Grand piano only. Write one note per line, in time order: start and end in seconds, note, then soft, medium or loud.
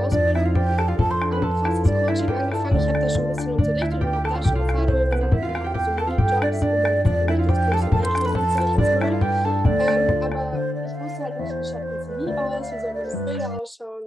0.00 0.11 G4 medium
0.13 0.96 F3 medium
0.36 0.55 C4 medium
0.56 0.78 C5 medium
0.79 0.98 G4 medium
0.99 1.83 F3 medium
1.21 1.41 D4 soft
1.42 1.64 A4 medium
1.65 1.84 F4 medium
1.85 2.69 G3 medium
2.09 2.28 D4 soft
2.29 2.51 B4 medium
2.52 2.71 E4 medium
2.72 3.56 D3 medium
2.95 3.15 A3 soft
3.16 3.38 F4 medium
3.39 3.58 D4 medium
7.05 7.89 F3 medium
7.28 7.48 C4 soft
7.49 7.71 C5 medium
7.72 7.91 G4 medium
7.92 8.76 F3 medium
8.15 8.35 D4 medium
8.35 8.57 A4 medium
8.58 8.78 F4 medium
8.79 9.63 G3 medium
9.02 9.21 D4 medium
9.22 9.44 B4 medium
9.45 9.65 D4 medium
9.65 10.49 D3 medium
9.88 10.08 A3 medium
10.09 10.32 F4 medium
10.32 10.52 D4 medium
10.53 11.37 D3 medium
11.39 12.24 E2 medium
12.26 13.11 D2 medium
13.13 13.59 G2 medium